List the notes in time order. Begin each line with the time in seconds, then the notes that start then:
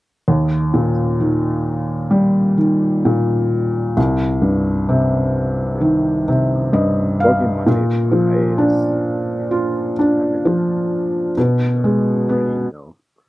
0.28 D#2
0.74 A#2
1.20 D#3
2.11 G3
2.58 D#3
3.05 A#2
3.97 C2
4.42 G2
4.89 C3
5.81 D#3
6.28 C3
6.73 G2 D#5
7.20 F5
7.66 A#2
8.12 F3
8.58 D4
9.51 F4
9.99 D4
10.45 F3
11.37 B2
11.84 G#3
12.29 B3